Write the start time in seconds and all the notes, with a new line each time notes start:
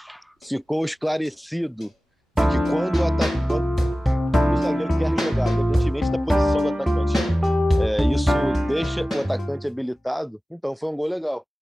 0.41 closed hi-hat
1.25 closed hi-hat
1.80 closed hi-hat
2.37 D2 F3 A3 C4 D4 E4, kick, closed hi-hat, shaker
2.65 closed hi-hat, shaker
2.93 D2 E4, snare, closed hi-hat
3.21 snare, closed hi-hat, shaker
3.35 C2
3.49 F4, closed hi-hat
3.77 kick, closed hi-hat, shaker
4.06 C3 C4, kick, closed hi-hat
4.33 C2 F3 A3 C4 D4 E4, kick, closed hi-hat, shaker
4.61 closed hi-hat, shaker
4.89 D2 E4, closed hi-hat
5.18 snare, closed hi-hat, shaker
5.32 A1
5.46 F4, snare, closed hi-hat
5.74 kick, closed hi-hat, shaker
6.02 C2 C4, kick, closed hi-hat
6.30 D2 G3 A#3 D4 G4, kick, closed hi-hat, shaker
6.58 closed hi-hat, shaker
6.86 D2 F4, closed hi-hat
7.15 snare, closed hi-hat, shaker
7.29 E2
7.43 G4, closed hi-hat
7.70 kick, closed hi-hat, shaker
7.98 D2 D4, kick, closed hi-hat
8.26 C2 G3 C4 D4 F4 G4, kick, closed hi-hat, shaker
8.54 kick, closed hi-hat, shaker
8.83 C2 E4, snare, closed hi-hat
9.11 snare, closed hi-hat, shaker
9.24 G2
9.39 F4, closed hi-hat, shaker
9.67 closed hi-hat, shaker
9.95 A1 C4, closed hi-hat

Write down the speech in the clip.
ficou esclarecido de que quando o, ataque, quando o zagueiro quer jogar, independentemente da posição do atacante, é, isso deixa o atacante habilitado, então foi um gol legal.